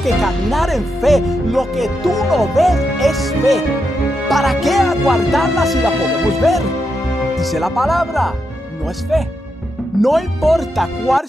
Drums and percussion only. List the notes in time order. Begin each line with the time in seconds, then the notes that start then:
0.11 concert bass drum, taiko, crash
0.43 taiko low
0.59 taiko
1.08 taiko
1.24 taiko low
1.39 taiko
1.55 taiko rim
1.88 taiko
2.21 taiko low
2.54 taiko low
2.69 taiko
3.02 taiko low
3.17 taiko
3.65 taiko
3.81 taiko low
3.98 taiko
4.46 taiko
4.78 taiko low
5.10 taiko low
5.26 taiko
5.58 taiko low
5.75 taiko
6.23 taiko
6.40 taiko low
6.56 taiko
7.04 taiko
7.37 taiko low
7.69 taiko low
7.84 taiko
8.17 taiko low
8.33 taiko
8.81 taiko
8.98 taiko low
9.14 taiko
9.63 taiko
9.79 taiko high
9.95 taiko high
10.12 taiko high
10.27 taiko low
10.44 taiko
10.76 taiko low
10.92 taiko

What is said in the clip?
que caminar en fe. Lo que tú no ves es fe. ¿Para qué aguardarla si la podemos ver? Dice la palabra, no es fe. No importa cuál